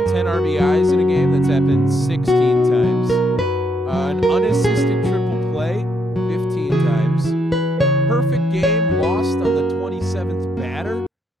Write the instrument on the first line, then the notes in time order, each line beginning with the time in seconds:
nylon-string guitar
Already playing: A#4
0.06 F#2
0.33 F#4
0.60 F#3
0.89 C#4
1.16 C#3
1.44 F#4
1.72 G#2
2.00 A#2
2.27 B2 F#4
2.56 D#4
2.83 F#3
3.10 A#4
3.38 F#2 B4
3.93 F#3
4.23 A#4
4.49 A#2 F#3 A#3 C#4
4.64 G#4
4.77 C#4
5.04 F#3 F#4
5.32 A#3
5.59 A#2
6.16 F#3
6.70 C#3 E3 E4 G#4
6.98 E4
7.24 E3 E4
7.52 B4
7.80 C#3 C#5
8.35 E3
8.63 C#5
8.89 F#2 C#4 F#4
9.03 B4
9.18 F#4
9.45 A#3 A#4
10.01 F#2
10.57 A#3
10.86 F#4